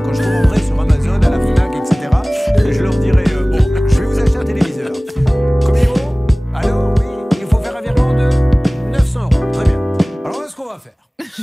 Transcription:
Already playing: upright bass A1, grand piano B3 C4 D4 A4, vibraphone A4
0.23 closed hi-hat
0.44 upright bass G1, kick
0.56 snare, closed hi-hat
0.89 upright bass F#1, kick, closed hi-hat
1.22 upright bass E1, grand piano B3 C4 D4 F4, kick, closed hi-hat
1.32 grand piano F#4
1.56 grand piano A5, kick, closed hi-hat
1.79 grand piano G5
1.90 grand piano F#5, snare, closed hi-hat
2.12 kick
2.24 vibraphone D5, grand piano E5, closed hi-hat
2.47 upright bass G#1
2.55 upright bass A1, grand piano B3 C4, vibraphone G#4, kick, closed hi-hat
2.59 grand piano G3 D4, vibraphone A4
2.92 closed hi-hat
3.13 upright bass G1, kick
3.25 vibraphone F#4, snare, closed hi-hat
3.59 upright bass G1, vibraphone G4, kick, closed hi-hat
3.92 grand piano B3 C4 D4 G4, kick, closed hi-hat
3.96 vibraphone A4
4.26 upright bass D2, kick, closed hi-hat
4.61 snare, closed hi-hat
4.94 closed hi-hat
5.16 upright bass C2
5.26 upright bass C#2, grand piano G#3 B3 F4 G4, kick, closed hi-hat
5.30 vibraphone B4
5.61 closed hi-hat
5.83 upright bass B1, kick
5.95 snare, closed hi-hat
6.29 upright bass A#1, kick, closed hi-hat
6.61 upright bass G#1, grand piano G#3 B3 F4 G4, closed hi-hat
6.96 kick, closed hi-hat
7.31 snare, closed hi-hat
7.52 grand piano D#5, kick
7.63 grand piano C#5, closed hi-hat
7.85 upright bass B1, grand piano B4
7.95 upright bass C2, grand piano B3 D4 E4 F#4, kick, closed hi-hat
8.31 closed hi-hat
8.52 upright bass B1, kick
8.64 snare, closed hi-hat
8.98 upright bass B1, kick, closed hi-hat
9.31 grand piano B3 D4 E4 F#4, kick, closed hi-hat
9.42 grand piano G4
9.53 closed hi-hat
9.65 upright bass F#2, kick, closed hi-hat
9.99 snare, closed hi-hat
10.34 closed hi-hat

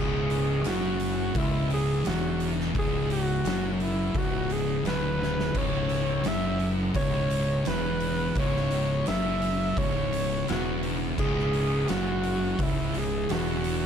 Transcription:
Already playing: fingered electric bass C#1, distorted electric guitar C#2, tonewheel organ C#3 G#3 E4, alto saxophone G#4
0.30 open hi-hat
0.64 fingered electric bass F#1, distorted electric guitar F#2, alto saxophone F#4, snare, open hi-hat
1.00 open hi-hat
1.35 fingered electric bass C#1, distorted electric guitar C#2, alto saxophone E4, kick, open hi-hat
1.70 alto saxophone G#4, open hi-hat
2.05 fingered electric bass E1, distorted electric guitar E2, alto saxophone F#4, snare, open hi-hat
2.40 open hi-hat
2.60 snare
2.75 fingered electric bass C#1, distorted electric guitar C#2, kick, open hi-hat
2.79 alto saxophone G#4
3.10 alto saxophone F#4, open hi-hat
3.44 fingered electric bass F#1, distorted electric guitar F#2, snare, open hi-hat
3.72 alto saxophone C#4
3.80 alto saxophone E4, open hi-hat
4.14 fingered electric bass C#1, distorted electric guitar C#2, alto saxophone F#4, kick, open hi-hat
4.50 alto saxophone G#4, open hi-hat
4.84 fingered electric bass D1, distorted electric guitar D2, alto saxophone B4, snare, open hi-hat
5.22 snare
5.39 snare
5.54 fingered electric bass C#1, distorted electric guitar C#2, alto saxophone C#5, kick, open hi-hat, crash
5.89 open hi-hat
6.24 fingered electric bass F#1, distorted electric guitar F#2, alto saxophone E5, snare, open hi-hat
6.60 open hi-hat
6.94 fingered electric bass C#1, distorted electric guitar C#2, alto saxophone C#5, kick, open hi-hat
7.30 open hi-hat
7.65 fingered electric bass E1, distorted electric guitar E2, alto saxophone B4, snare, open hi-hat
8.00 open hi-hat
8.35 fingered electric bass C#1, distorted electric guitar C#2, alto saxophone C#5, kick, open hi-hat
8.56 snare
8.71 open hi-hat
9.06 fingered electric bass F#1, distorted electric guitar F#2, alto saxophone E5, snare, open hi-hat
9.42 open hi-hat
9.76 fingered electric bass C#1, distorted electric guitar C#2, alto saxophone C#5, kick, open hi-hat
10.13 open hi-hat
10.48 fingered electric bass E1, distorted electric guitar E2, alto saxophone F#4, snare, open hi-hat
10.83 open hi-hat
11.18 fingered electric bass C#1, distorted electric guitar C#2, alto saxophone G#4, kick, crash
11.39 snare
11.53 open hi-hat
11.88 fingered electric bass F#1, distorted electric guitar F#2, alto saxophone F#4, snare, open hi-hat
12.23 open hi-hat
12.59 fingered electric bass C#1, distorted electric guitar C#2, alto saxophone E4, kick, open hi-hat
12.94 alto saxophone G#4, open hi-hat
13.29 fingered electric bass E1, distorted electric guitar E2, alto saxophone F#4, snare, open hi-hat
13.64 open hi-hat

